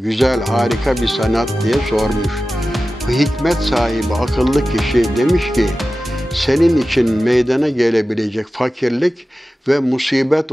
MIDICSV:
0, 0, Header, 1, 5, 480
1, 0, Start_track
1, 0, Key_signature, -4, "major"
1, 0, Tempo, 508475
1, 198, Time_signature, 4, 2, 24, 8
1, 9869, End_track
2, 0, Start_track
2, 0, Title_t, "Analog synth lead"
2, 0, Program_c, 0, 81
2, 199, Note_on_c, 0, 67, 103
2, 823, Note_off_c, 0, 67, 0
2, 919, Note_on_c, 0, 67, 99
2, 1542, Note_off_c, 0, 67, 0
2, 1640, Note_on_c, 0, 68, 102
2, 2359, Note_on_c, 0, 65, 90
2, 2373, Note_off_c, 0, 68, 0
2, 2752, Note_off_c, 0, 65, 0
2, 2839, Note_on_c, 0, 63, 104
2, 3943, Note_off_c, 0, 63, 0
2, 4037, Note_on_c, 0, 68, 106
2, 4661, Note_off_c, 0, 68, 0
2, 4759, Note_on_c, 0, 68, 103
2, 5382, Note_off_c, 0, 68, 0
2, 5478, Note_on_c, 0, 72, 98
2, 6102, Note_off_c, 0, 72, 0
2, 6198, Note_on_c, 0, 72, 87
2, 6591, Note_off_c, 0, 72, 0
2, 6674, Note_on_c, 0, 75, 102
2, 7780, Note_off_c, 0, 75, 0
2, 9869, End_track
3, 0, Start_track
3, 0, Title_t, "Analog synth pad"
3, 0, Program_c, 1, 89
3, 195, Note_on_c, 1, 51, 84
3, 195, Note_on_c, 1, 56, 79
3, 195, Note_on_c, 1, 79, 94
3, 197, Note_on_c, 1, 60, 81
3, 3999, Note_off_c, 1, 51, 0
3, 3999, Note_off_c, 1, 79, 0
3, 4000, Note_off_c, 1, 60, 0
3, 4037, Note_on_c, 1, 58, 75
3, 4038, Note_on_c, 1, 49, 86
3, 4039, Note_on_c, 1, 65, 94
3, 5919, Note_off_c, 1, 56, 0
3, 5939, Note_off_c, 1, 49, 0
3, 5939, Note_off_c, 1, 58, 0
3, 5954, Note_on_c, 1, 56, 79
3, 5955, Note_on_c, 1, 51, 87
3, 5955, Note_on_c, 1, 60, 78
3, 7841, Note_off_c, 1, 65, 0
3, 7857, Note_off_c, 1, 51, 0
3, 7857, Note_off_c, 1, 56, 0
3, 7857, Note_off_c, 1, 60, 0
3, 9869, End_track
4, 0, Start_track
4, 0, Title_t, "Detuned saw bass"
4, 0, Program_c, 2, 39
4, 200, Note_on_c, 2, 32, 101
4, 383, Note_off_c, 2, 32, 0
4, 438, Note_on_c, 2, 44, 82
4, 622, Note_off_c, 2, 44, 0
4, 681, Note_on_c, 2, 32, 95
4, 863, Note_off_c, 2, 32, 0
4, 916, Note_on_c, 2, 32, 82
4, 1009, Note_off_c, 2, 32, 0
4, 1160, Note_on_c, 2, 32, 89
4, 1251, Note_off_c, 2, 32, 0
4, 1398, Note_on_c, 2, 44, 101
4, 1582, Note_off_c, 2, 44, 0
4, 1640, Note_on_c, 2, 39, 98
4, 1731, Note_off_c, 2, 39, 0
4, 1878, Note_on_c, 2, 27, 88
4, 2062, Note_off_c, 2, 27, 0
4, 2119, Note_on_c, 2, 32, 103
4, 2302, Note_off_c, 2, 32, 0
4, 2359, Note_on_c, 2, 32, 97
4, 2542, Note_off_c, 2, 32, 0
4, 2599, Note_on_c, 2, 32, 95
4, 2782, Note_off_c, 2, 32, 0
4, 2838, Note_on_c, 2, 32, 104
4, 2930, Note_off_c, 2, 32, 0
4, 3079, Note_on_c, 2, 32, 89
4, 3170, Note_off_c, 2, 32, 0
4, 3319, Note_on_c, 2, 32, 92
4, 3502, Note_off_c, 2, 32, 0
4, 3559, Note_on_c, 2, 32, 90
4, 3650, Note_off_c, 2, 32, 0
4, 3800, Note_on_c, 2, 39, 92
4, 3982, Note_off_c, 2, 39, 0
4, 4038, Note_on_c, 2, 37, 106
4, 4222, Note_off_c, 2, 37, 0
4, 4279, Note_on_c, 2, 32, 85
4, 4462, Note_off_c, 2, 32, 0
4, 4519, Note_on_c, 2, 37, 96
4, 4702, Note_off_c, 2, 37, 0
4, 4762, Note_on_c, 2, 37, 82
4, 4852, Note_off_c, 2, 37, 0
4, 4998, Note_on_c, 2, 37, 90
4, 5090, Note_off_c, 2, 37, 0
4, 5238, Note_on_c, 2, 32, 107
4, 5422, Note_off_c, 2, 32, 0
4, 5477, Note_on_c, 2, 32, 94
4, 5570, Note_off_c, 2, 32, 0
4, 5718, Note_on_c, 2, 32, 91
4, 5902, Note_off_c, 2, 32, 0
4, 5958, Note_on_c, 2, 41, 100
4, 6142, Note_off_c, 2, 41, 0
4, 6195, Note_on_c, 2, 41, 100
4, 6380, Note_off_c, 2, 41, 0
4, 6438, Note_on_c, 2, 41, 98
4, 6622, Note_off_c, 2, 41, 0
4, 6675, Note_on_c, 2, 41, 104
4, 6769, Note_off_c, 2, 41, 0
4, 6917, Note_on_c, 2, 41, 93
4, 7009, Note_off_c, 2, 41, 0
4, 7156, Note_on_c, 2, 41, 92
4, 7340, Note_off_c, 2, 41, 0
4, 7397, Note_on_c, 2, 41, 88
4, 7490, Note_off_c, 2, 41, 0
4, 7636, Note_on_c, 2, 36, 99
4, 7821, Note_off_c, 2, 36, 0
4, 9869, End_track
5, 0, Start_track
5, 0, Title_t, "Drums"
5, 198, Note_on_c, 9, 42, 71
5, 198, Note_on_c, 9, 69, 38
5, 200, Note_on_c, 9, 36, 121
5, 292, Note_off_c, 9, 42, 0
5, 292, Note_off_c, 9, 69, 0
5, 294, Note_off_c, 9, 36, 0
5, 317, Note_on_c, 9, 42, 42
5, 317, Note_on_c, 9, 69, 27
5, 412, Note_off_c, 9, 42, 0
5, 412, Note_off_c, 9, 69, 0
5, 437, Note_on_c, 9, 42, 100
5, 437, Note_on_c, 9, 69, 70
5, 531, Note_off_c, 9, 42, 0
5, 531, Note_off_c, 9, 69, 0
5, 556, Note_on_c, 9, 42, 40
5, 556, Note_on_c, 9, 69, 28
5, 651, Note_off_c, 9, 42, 0
5, 651, Note_off_c, 9, 69, 0
5, 676, Note_on_c, 9, 38, 115
5, 676, Note_on_c, 9, 39, 102
5, 676, Note_on_c, 9, 42, 69
5, 676, Note_on_c, 9, 69, 37
5, 680, Note_on_c, 9, 36, 117
5, 770, Note_off_c, 9, 38, 0
5, 770, Note_off_c, 9, 39, 0
5, 770, Note_off_c, 9, 42, 0
5, 770, Note_off_c, 9, 69, 0
5, 774, Note_off_c, 9, 36, 0
5, 797, Note_on_c, 9, 42, 43
5, 797, Note_on_c, 9, 69, 28
5, 891, Note_off_c, 9, 42, 0
5, 891, Note_off_c, 9, 69, 0
5, 916, Note_on_c, 9, 42, 98
5, 916, Note_on_c, 9, 69, 68
5, 1010, Note_off_c, 9, 42, 0
5, 1010, Note_off_c, 9, 69, 0
5, 1036, Note_on_c, 9, 42, 43
5, 1036, Note_on_c, 9, 69, 30
5, 1131, Note_off_c, 9, 42, 0
5, 1131, Note_off_c, 9, 69, 0
5, 1159, Note_on_c, 9, 42, 70
5, 1159, Note_on_c, 9, 69, 38
5, 1160, Note_on_c, 9, 36, 119
5, 1253, Note_off_c, 9, 42, 0
5, 1253, Note_off_c, 9, 69, 0
5, 1254, Note_off_c, 9, 36, 0
5, 1276, Note_on_c, 9, 42, 42
5, 1371, Note_off_c, 9, 42, 0
5, 1396, Note_on_c, 9, 42, 98
5, 1396, Note_on_c, 9, 69, 69
5, 1491, Note_off_c, 9, 42, 0
5, 1491, Note_off_c, 9, 69, 0
5, 1516, Note_on_c, 9, 42, 43
5, 1516, Note_on_c, 9, 69, 29
5, 1611, Note_off_c, 9, 42, 0
5, 1611, Note_off_c, 9, 69, 0
5, 1637, Note_on_c, 9, 38, 123
5, 1637, Note_on_c, 9, 39, 101
5, 1637, Note_on_c, 9, 42, 72
5, 1637, Note_on_c, 9, 69, 40
5, 1640, Note_on_c, 9, 36, 118
5, 1731, Note_off_c, 9, 38, 0
5, 1731, Note_off_c, 9, 39, 0
5, 1731, Note_off_c, 9, 42, 0
5, 1731, Note_off_c, 9, 69, 0
5, 1734, Note_off_c, 9, 36, 0
5, 1757, Note_on_c, 9, 42, 42
5, 1851, Note_off_c, 9, 42, 0
5, 1876, Note_on_c, 9, 46, 78
5, 1876, Note_on_c, 9, 69, 66
5, 1970, Note_off_c, 9, 46, 0
5, 1970, Note_off_c, 9, 69, 0
5, 1996, Note_on_c, 9, 42, 41
5, 1996, Note_on_c, 9, 69, 28
5, 2091, Note_off_c, 9, 42, 0
5, 2091, Note_off_c, 9, 69, 0
5, 2117, Note_on_c, 9, 42, 68
5, 2117, Note_on_c, 9, 69, 37
5, 2119, Note_on_c, 9, 36, 123
5, 2211, Note_off_c, 9, 42, 0
5, 2211, Note_off_c, 9, 69, 0
5, 2213, Note_off_c, 9, 36, 0
5, 2236, Note_on_c, 9, 42, 42
5, 2236, Note_on_c, 9, 69, 27
5, 2330, Note_off_c, 9, 42, 0
5, 2330, Note_off_c, 9, 69, 0
5, 2354, Note_on_c, 9, 42, 103
5, 2354, Note_on_c, 9, 69, 67
5, 2449, Note_off_c, 9, 42, 0
5, 2449, Note_off_c, 9, 69, 0
5, 2477, Note_on_c, 9, 42, 40
5, 2477, Note_on_c, 9, 69, 29
5, 2571, Note_off_c, 9, 42, 0
5, 2571, Note_off_c, 9, 69, 0
5, 2596, Note_on_c, 9, 38, 127
5, 2596, Note_on_c, 9, 39, 97
5, 2596, Note_on_c, 9, 42, 72
5, 2596, Note_on_c, 9, 69, 37
5, 2599, Note_on_c, 9, 36, 126
5, 2690, Note_off_c, 9, 38, 0
5, 2690, Note_off_c, 9, 39, 0
5, 2690, Note_off_c, 9, 42, 0
5, 2690, Note_off_c, 9, 69, 0
5, 2694, Note_off_c, 9, 36, 0
5, 2718, Note_on_c, 9, 42, 43
5, 2718, Note_on_c, 9, 69, 27
5, 2813, Note_off_c, 9, 42, 0
5, 2813, Note_off_c, 9, 69, 0
5, 2837, Note_on_c, 9, 42, 96
5, 2837, Note_on_c, 9, 69, 68
5, 2932, Note_off_c, 9, 42, 0
5, 2932, Note_off_c, 9, 69, 0
5, 2957, Note_on_c, 9, 42, 44
5, 2957, Note_on_c, 9, 69, 29
5, 3052, Note_off_c, 9, 42, 0
5, 3052, Note_off_c, 9, 69, 0
5, 3076, Note_on_c, 9, 42, 70
5, 3076, Note_on_c, 9, 69, 39
5, 3079, Note_on_c, 9, 36, 122
5, 3171, Note_off_c, 9, 42, 0
5, 3171, Note_off_c, 9, 69, 0
5, 3174, Note_off_c, 9, 36, 0
5, 3196, Note_on_c, 9, 42, 44
5, 3291, Note_off_c, 9, 42, 0
5, 3315, Note_on_c, 9, 42, 97
5, 3315, Note_on_c, 9, 69, 65
5, 3410, Note_off_c, 9, 42, 0
5, 3410, Note_off_c, 9, 69, 0
5, 3437, Note_on_c, 9, 42, 43
5, 3437, Note_on_c, 9, 69, 30
5, 3531, Note_off_c, 9, 42, 0
5, 3531, Note_off_c, 9, 69, 0
5, 3557, Note_on_c, 9, 38, 123
5, 3557, Note_on_c, 9, 39, 96
5, 3557, Note_on_c, 9, 42, 72
5, 3557, Note_on_c, 9, 69, 39
5, 3559, Note_on_c, 9, 36, 119
5, 3651, Note_off_c, 9, 38, 0
5, 3651, Note_off_c, 9, 39, 0
5, 3651, Note_off_c, 9, 42, 0
5, 3651, Note_off_c, 9, 69, 0
5, 3653, Note_off_c, 9, 36, 0
5, 3676, Note_on_c, 9, 42, 42
5, 3770, Note_off_c, 9, 42, 0
5, 3797, Note_on_c, 9, 46, 73
5, 3797, Note_on_c, 9, 69, 65
5, 3892, Note_off_c, 9, 46, 0
5, 3892, Note_off_c, 9, 69, 0
5, 3918, Note_on_c, 9, 42, 42
5, 3918, Note_on_c, 9, 69, 29
5, 4012, Note_off_c, 9, 42, 0
5, 4012, Note_off_c, 9, 69, 0
5, 4039, Note_on_c, 9, 36, 127
5, 4039, Note_on_c, 9, 42, 70
5, 4039, Note_on_c, 9, 69, 40
5, 4133, Note_off_c, 9, 36, 0
5, 4133, Note_off_c, 9, 42, 0
5, 4133, Note_off_c, 9, 69, 0
5, 4160, Note_on_c, 9, 42, 42
5, 4160, Note_on_c, 9, 69, 26
5, 4254, Note_off_c, 9, 42, 0
5, 4254, Note_off_c, 9, 69, 0
5, 4278, Note_on_c, 9, 42, 99
5, 4278, Note_on_c, 9, 69, 69
5, 4373, Note_off_c, 9, 42, 0
5, 4373, Note_off_c, 9, 69, 0
5, 4399, Note_on_c, 9, 42, 41
5, 4399, Note_on_c, 9, 69, 29
5, 4494, Note_off_c, 9, 42, 0
5, 4494, Note_off_c, 9, 69, 0
5, 4518, Note_on_c, 9, 38, 127
5, 4518, Note_on_c, 9, 39, 94
5, 4518, Note_on_c, 9, 42, 69
5, 4518, Note_on_c, 9, 69, 41
5, 4519, Note_on_c, 9, 36, 127
5, 4613, Note_off_c, 9, 38, 0
5, 4613, Note_off_c, 9, 39, 0
5, 4613, Note_off_c, 9, 42, 0
5, 4613, Note_off_c, 9, 69, 0
5, 4614, Note_off_c, 9, 36, 0
5, 4636, Note_on_c, 9, 42, 43
5, 4636, Note_on_c, 9, 69, 27
5, 4730, Note_off_c, 9, 42, 0
5, 4730, Note_off_c, 9, 69, 0
5, 4757, Note_on_c, 9, 42, 96
5, 4757, Note_on_c, 9, 69, 70
5, 4852, Note_off_c, 9, 42, 0
5, 4852, Note_off_c, 9, 69, 0
5, 4877, Note_on_c, 9, 42, 42
5, 4877, Note_on_c, 9, 69, 30
5, 4971, Note_off_c, 9, 42, 0
5, 4971, Note_off_c, 9, 69, 0
5, 4995, Note_on_c, 9, 42, 69
5, 4995, Note_on_c, 9, 69, 39
5, 4999, Note_on_c, 9, 36, 127
5, 5090, Note_off_c, 9, 42, 0
5, 5090, Note_off_c, 9, 69, 0
5, 5093, Note_off_c, 9, 36, 0
5, 5116, Note_on_c, 9, 42, 43
5, 5210, Note_off_c, 9, 42, 0
5, 5236, Note_on_c, 9, 42, 96
5, 5236, Note_on_c, 9, 69, 70
5, 5330, Note_off_c, 9, 42, 0
5, 5330, Note_off_c, 9, 69, 0
5, 5358, Note_on_c, 9, 42, 43
5, 5358, Note_on_c, 9, 69, 29
5, 5453, Note_off_c, 9, 42, 0
5, 5453, Note_off_c, 9, 69, 0
5, 5476, Note_on_c, 9, 38, 127
5, 5476, Note_on_c, 9, 39, 101
5, 5476, Note_on_c, 9, 42, 72
5, 5476, Note_on_c, 9, 69, 41
5, 5478, Note_on_c, 9, 36, 125
5, 5571, Note_off_c, 9, 38, 0
5, 5571, Note_off_c, 9, 39, 0
5, 5571, Note_off_c, 9, 42, 0
5, 5571, Note_off_c, 9, 69, 0
5, 5573, Note_off_c, 9, 36, 0
5, 5595, Note_on_c, 9, 42, 41
5, 5690, Note_off_c, 9, 42, 0
5, 5715, Note_on_c, 9, 46, 77
5, 5715, Note_on_c, 9, 69, 70
5, 5809, Note_off_c, 9, 46, 0
5, 5809, Note_off_c, 9, 69, 0
5, 5837, Note_on_c, 9, 42, 43
5, 5837, Note_on_c, 9, 69, 30
5, 5931, Note_off_c, 9, 42, 0
5, 5931, Note_off_c, 9, 69, 0
5, 5957, Note_on_c, 9, 42, 66
5, 5957, Note_on_c, 9, 69, 42
5, 5958, Note_on_c, 9, 36, 124
5, 6051, Note_off_c, 9, 42, 0
5, 6051, Note_off_c, 9, 69, 0
5, 6052, Note_off_c, 9, 36, 0
5, 6076, Note_on_c, 9, 42, 40
5, 6076, Note_on_c, 9, 69, 29
5, 6170, Note_off_c, 9, 42, 0
5, 6170, Note_off_c, 9, 69, 0
5, 6196, Note_on_c, 9, 42, 92
5, 6196, Note_on_c, 9, 69, 74
5, 6291, Note_off_c, 9, 42, 0
5, 6291, Note_off_c, 9, 69, 0
5, 6317, Note_on_c, 9, 42, 39
5, 6317, Note_on_c, 9, 69, 31
5, 6412, Note_off_c, 9, 42, 0
5, 6412, Note_off_c, 9, 69, 0
5, 6437, Note_on_c, 9, 38, 123
5, 6437, Note_on_c, 9, 39, 92
5, 6437, Note_on_c, 9, 42, 66
5, 6437, Note_on_c, 9, 69, 42
5, 6438, Note_on_c, 9, 36, 126
5, 6532, Note_off_c, 9, 36, 0
5, 6532, Note_off_c, 9, 38, 0
5, 6532, Note_off_c, 9, 39, 0
5, 6532, Note_off_c, 9, 42, 0
5, 6532, Note_off_c, 9, 69, 0
5, 6557, Note_on_c, 9, 42, 41
5, 6557, Note_on_c, 9, 69, 29
5, 6652, Note_off_c, 9, 42, 0
5, 6652, Note_off_c, 9, 69, 0
5, 6676, Note_on_c, 9, 42, 95
5, 6676, Note_on_c, 9, 69, 74
5, 6770, Note_off_c, 9, 42, 0
5, 6770, Note_off_c, 9, 69, 0
5, 6795, Note_on_c, 9, 42, 42
5, 6795, Note_on_c, 9, 69, 33
5, 6889, Note_off_c, 9, 42, 0
5, 6889, Note_off_c, 9, 69, 0
5, 6917, Note_on_c, 9, 42, 67
5, 6917, Note_on_c, 9, 69, 40
5, 6918, Note_on_c, 9, 36, 123
5, 7011, Note_off_c, 9, 42, 0
5, 7011, Note_off_c, 9, 69, 0
5, 7012, Note_off_c, 9, 36, 0
5, 7038, Note_on_c, 9, 42, 41
5, 7133, Note_off_c, 9, 42, 0
5, 7157, Note_on_c, 9, 42, 91
5, 7157, Note_on_c, 9, 69, 74
5, 7252, Note_off_c, 9, 42, 0
5, 7252, Note_off_c, 9, 69, 0
5, 7275, Note_on_c, 9, 38, 39
5, 7275, Note_on_c, 9, 42, 40
5, 7275, Note_on_c, 9, 69, 32
5, 7370, Note_off_c, 9, 38, 0
5, 7370, Note_off_c, 9, 42, 0
5, 7370, Note_off_c, 9, 69, 0
5, 7396, Note_on_c, 9, 38, 127
5, 7396, Note_on_c, 9, 39, 95
5, 7396, Note_on_c, 9, 42, 67
5, 7396, Note_on_c, 9, 69, 41
5, 7398, Note_on_c, 9, 36, 124
5, 7490, Note_off_c, 9, 38, 0
5, 7490, Note_off_c, 9, 39, 0
5, 7490, Note_off_c, 9, 42, 0
5, 7490, Note_off_c, 9, 69, 0
5, 7492, Note_off_c, 9, 36, 0
5, 7517, Note_on_c, 9, 42, 42
5, 7611, Note_off_c, 9, 42, 0
5, 7637, Note_on_c, 9, 46, 75
5, 7637, Note_on_c, 9, 69, 69
5, 7732, Note_off_c, 9, 46, 0
5, 7732, Note_off_c, 9, 69, 0
5, 7757, Note_on_c, 9, 42, 40
5, 7757, Note_on_c, 9, 69, 31
5, 7851, Note_off_c, 9, 42, 0
5, 7851, Note_off_c, 9, 69, 0
5, 9869, End_track
0, 0, End_of_file